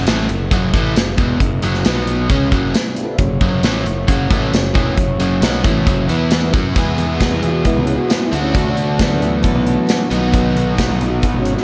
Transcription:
0.07 A1 A2 E3 A3, snare, closed hi-hat, tambourine
0.29 F#1 F#2 C#3, closed hi-hat
0.51 F#1 F#2 C#3 F#3, kick, closed hi-hat
0.73 A1 A2 E3 A3, kick, closed hi-hat
0.96 F#1 F#2 C#3, snare, closed hi-hat, tambourine
1.18 E1 E2 B2 E3, kick, closed hi-hat
1.40 F#1 F#2 C#3, kick, closed hi-hat
1.62 F#1 F#2 C#3 F#3, closed hi-hat
1.75 snare
1.85 B1 B2 F#3 B3, snare, closed hi-hat, tambourine
2.07 closed hi-hat
2.30 C#2 C#3 G#3 C#4, kick, closed hi-hat
2.51 F#1 F#2 C#3 F#3, kick, closed hi-hat
2.74 snare, closed hi-hat, tambourine
2.85 B3 C4
2.91 D4 E4
2.96 F4 G4, closed hi-hat
3.02 A4 B4
3.08 C5 D5
3.13 E5 F5
3.18 F#1 F#2 C#3 A#3 C#4 F#4 C#5, kick, closed hi-hat
3.41 F#1 F#2 C#3 F#3, kick, closed hi-hat
3.63 A1 A2 E3 A3, snare, closed hi-hat, tambourine
3.85 F#1 F#2 C#3, closed hi-hat
4.07 F#1 F#2 C#3 F#3, kick, closed hi-hat
4.30 A1 A2 E3 A3, kick, closed hi-hat
4.52 F#1 F#2 C#3, snare, closed hi-hat, tambourine
4.74 E1 E2 B2 E3, kick, closed hi-hat
4.97 F#1 F#2 C#3, kick, closed hi-hat
5.20 F#1 F#2 C#3 F#3, closed hi-hat
5.42 B1 B2 F#3 B3, snare, closed hi-hat, tambourine
5.63 A1 A2 E3 A3, kick, closed hi-hat
5.86 F#1 F#2 C#3 F#3, kick, closed hi-hat
6.08 E2 E3 B3 E4 B4, closed hi-hat
6.31 snare, closed hi-hat, tambourine
6.53 F#2 F#3 C#4 F#4, kick, closed hi-hat
6.75 E2 B2 E3 G#3 B3 E4 G#4, kick, closed hi-hat
6.98 E2, closed hi-hat
7.19 E3 B3 E4 G#4, kick, snare, closed hi-hat, tambourine
7.32 E2
7.43 E2, closed hi-hat
7.47 F4
7.52 F#4
7.65 E3 G#3 B3 E4 G#4, kick, closed hi-hat
7.76 C#2
7.82 C#4
7.87 closed hi-hat
7.98 F#4
8.08 E3 B3 E4 F4 G#4, snare, closed hi-hat, tambourine
8.13 F#4
8.27 E4 A4
8.31 D2 D3 A3 B3 D4 F#4, closed hi-hat
8.42 C#4
8.53 D3 F#3 B3 F#4 A4, kick, closed hi-hat
8.70 D4
8.77 D2, closed hi-hat
8.97 E3 F#3 B3 F#4 A4, kick, snare, closed hi-hat, tambourine
9.11 D2
9.20 D2 B3 F#4 A4, closed hi-hat
9.43 D3 F#3 B3 F#4 A4, kick, closed hi-hat
9.55 B1
9.67 closed hi-hat
9.87 F#3 B3 F#4 A4, snare, closed hi-hat, tambourine
10.09 B1 B2 D#3 F#3 B3 D#4 F#4, closed hi-hat
10.13 F#4
10.32 B2 F#3 B3 D#4 F#4, kick, closed hi-hat
10.56 B1, closed hi-hat
10.77 F#3 B3 D#4 F#4, kick, snare, closed hi-hat, tambourine
10.90 B1
11.01 B1, closed hi-hat
11.06 F4
11.10 F#4
11.22 B2 F#3 B3 D#4 F#4, kick, closed hi-hat
11.34 G#1
11.41 C#4
11.45 closed hi-hat
11.56 F#4, snare

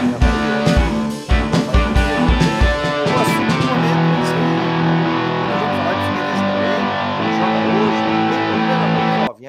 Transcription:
0.00 E2 B2
0.20 D3 A3 D4 A4 D5, kick, open hi-hat
0.45 D4 A4 B4
0.65 D4 A4 D5, snare, open hi-hat
0.76 E3 B3, kick
0.86 D3 A3 D4 A4 D5
1.06 D4 A4 C5, open hi-hat
1.29 D3 A3 D4 A4 E5, kick
1.40 D3 A3
1.49 D4 A4 D5, snare, open hi-hat
1.70 G3 D4 A4 D5, kick
1.84 D3 A3
1.93 G3 D4 G4 A4 D5, kick, open hi-hat
2.13 E3 D4 A4 D5
2.17 B3
2.27 A3 E4 A4, kick
2.35 D4 A4 E5
2.40 snare, open hi-hat
2.60 D4 A4 C5 D5, kick
2.78 D4 A4 E5
2.84 snare
3.02 D4 A4 E5
3.06 A3 E4 A4, snare
3.16 snare
3.22 A3 D4 A4 D5
3.27 E4, snare
3.39 D3 A3
3.45 D4 A4 E5
3.49 C4 G4 C5, snare
3.60 G4, snare
3.66 B4 E5
3.71 E2 B2 E3
3.89 E3 G4 B4 E5
3.95 B2
4.09 G4 B4 E5
4.15 E2 B2 E3
4.32 E3 G4 B4 E5
4.39 B2
4.57 E2 B2 E3 G4 B4 E5
4.79 B2 E3 G4 B4 G5
5.01 E2 B2 G4 B4 E5
5.05 E3
5.21 G4 B4 E5
5.44 G2 D3 G4 B4 D5
5.48 G3
5.66 G3 G4 B4 D5
5.71 D3
5.89 G2 D3 G3 G4 B4 D5
6.11 D3 G3 G4 B4 D5
6.32 G2 D3 G3 G4 B4 D5
6.53 D3 G3 G4 B4 D5
6.76 G2 D3 G3 G4 B4 D5
6.95 G4 B4 D5
7.17 A2 E3 A4 C5 E5
7.22 A3
7.41 E3 A3 A4 C5 E5
7.61 A2 E3 A4 C5 E5
7.66 A3
7.82 A4 C5 E5
7.86 E3 A3
8.05 A2 E3 A3 A4 C5 E5
8.26 A3 A4 C5 E5
8.32 E3
8.48 A2 A4 C5 G5
8.52 E3 A3
8.71 A4 C5 E5
8.94 A2 E3 A3 A4 C5 E5
9.16 E3 A3 A4 C5 E5

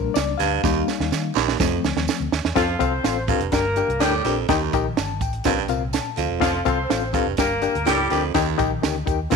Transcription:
Already playing: A#1 G3 A#3 D4 A#4
0.14 C#2 D5, snare, closed hi-hat, tambourine
0.37 D2 G2 F5, snare, closed hi-hat, tambourine
0.63 D#2 G3 A#3 D#4, kick, snare, tambourine
0.88 snare, tambourine
1.00 D#2, snare
1.12 D#3, snare, tambourine
1.35 A#1 D#2, snare, tambourine
1.48 snare
1.59 F1 F2 F3 A3 C4, kick, snare, tambourine
1.72 F2
1.84 D2, snare, tambourine
1.96 D#2, snare
2.08 snare, tambourine
2.20 D2
2.32 D#2, snare, tambourine
2.45 E2, snare
2.55 F2 F3 C4 F4 A4 F5, kick, snare, closed hi-hat, tambourine
2.79 C2 C4 F4 A4 C5 F5, kick, closed hi-hat, tambourine
3.04 A1 C4 F4 A4 F5, snare, closed hi-hat, tambourine
3.28 G2 C4 F4 A4 F5, kick, closed hi-hat, tambourine
3.40 F1, closed hi-hat
3.52 G1 G2 A#3 D4 G4 A#4 G5, kick, snare, closed hi-hat, tambourine
3.76 D4 G4 A#4 G5, closed hi-hat, tambourine
3.88 C2, closed hi-hat
4.00 D2 A2 G3 D4 G4 A#4 G5, snare, closed hi-hat, tambourine
4.24 A#1 F2 D4 G4 A#4 G5, snare, closed hi-hat, tambourine
4.48 D#2 D#3 D#4 G4 A#4 G5, kick, snare, closed hi-hat, tambourine
4.73 A#1 D#4 G4 A#4 G5, kick, closed hi-hat, tambourine
4.97 G1 A5, snare, closed hi-hat, tambourine
5.21 A1 G5, kick, closed hi-hat, tambourine
5.33 closed hi-hat
5.44 A#1 G2 A#2 C4 F4 A#4 F5, kick, snare, closed hi-hat, tambourine
5.68 C2 C4 F4 A#4 F5, closed hi-hat, tambourine
5.93 A5, snare, closed hi-hat, tambourine
6.17 D2 F2 F5, closed hi-hat, tambourine
6.29 E1
6.40 F1 F2 F3 C4 F4 A4 F5, kick, snare, closed hi-hat, tambourine
6.65 C2 C4 F4 A4 C5 F5, kick, closed hi-hat, tambourine
6.90 A1 C4 F4 A4 F5, snare, closed hi-hat, tambourine
7.13 G2 C4 F4 A4 F5, kick, closed hi-hat, tambourine
7.27 F1
7.37 G1 G2 A#3 D4 G4 A#4 G5, kick, snare, closed hi-hat, tambourine
7.62 D4 G4 A#4 G5, closed hi-hat, tambourine
7.75 D2, closed hi-hat
7.86 C#2 A2 G3 D4 G4 A#4 G5, snare, closed hi-hat, tambourine
8.10 D2 F2 D4 G4 A#4 G5, snare, closed hi-hat, tambourine
8.34 D#2 D#3 D#4 G4 A#4 G5, kick, snare, closed hi-hat, tambourine
8.58 A#1 D#4 G4 A#4 G5, kick, closed hi-hat, tambourine
8.82 D2 D#4 G4 A#4 G5, snare, closed hi-hat, tambourine
9.06 D#2 D#4 G4 A#4 G5, kick, closed hi-hat, tambourine
9.30 A#1 G2 A#2 C4 F4 A#4 F5, kick, snare, closed hi-hat, tambourine

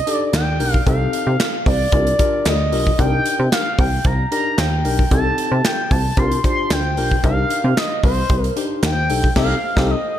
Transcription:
Already playing: D#5
0.07 D4 D#4 G4 A4, closed hi-hat
0.11 D5
0.33 D#2 G5, snare, clap, closed hi-hat
0.60 B1 D4 D#4 G4 A#4, open hi-hat
0.74 kick
0.86 C2 C4 D#4 G4 A4 F5, kick, closed hi-hat
1.13 closed hi-hat
1.27 C3
1.40 snare, clap, closed hi-hat
1.66 C2 D5, kick, open hi-hat
1.92 C2 D4 F4 G4 A#4, kick, closed hi-hat
2.07 closed hi-hat
2.19 D4 F4 G4 A#4, kick, closed hi-hat
2.45 D2 D#5, snare, clap, closed hi-hat
2.72 B1 D4 F4 G4 A#4, open hi-hat
2.87 kick
2.99 C2 D4 D#4 G4 A#4 G5, kick, closed hi-hat
3.26 closed hi-hat
3.40 C3
3.52 F5, snare, clap, closed hi-hat
3.78 C2 G5, kick, open hi-hat
4.04 C2 A#5, kick, closed hi-hat
4.31 D4 D#4 G4 A#4 A#5, closed hi-hat
4.58 D#2 G5, snare, clap, closed hi-hat
4.84 B1 D4 D#4 G4 A#4, open hi-hat
4.99 kick
5.11 C2 C4 D#4 G4 A4 A5, kick, closed hi-hat
5.38 closed hi-hat
5.52 C3
5.65 G5, snare, clap, closed hi-hat
5.91 C2 A5, kick, open hi-hat
6.17 C2 D4 F4 G4 A#4 C6, kick, closed hi-hat
6.32 closed hi-hat
6.44 D4 F4 G4 C5 C6, kick, closed hi-hat
6.70 D2 G5, snare, clap, closed hi-hat
6.97 B1 D4 F4 G4 A#4, open hi-hat
7.11 kick
7.24 C2 D4 D#4 G4 A#4 F5, kick, closed hi-hat
7.50 closed hi-hat
7.64 C3
7.77 D#5, snare, clap, closed hi-hat
8.03 C2 C5, kick, open hi-hat
8.29 C2, kick, closed hi-hat
8.44 closed hi-hat
8.56 D4 D#4 G4 C5, closed hi-hat
8.83 D#2 G5, snare, clap, closed hi-hat
9.09 B1 D4 D#4 G4 A4, open hi-hat
9.24 kick
9.36 C2 C4 D#4 G4 A4 F5, kick, snare, crash
9.76 C2 C4 D#4 G4 A4, kick, snare
9.90 D#5

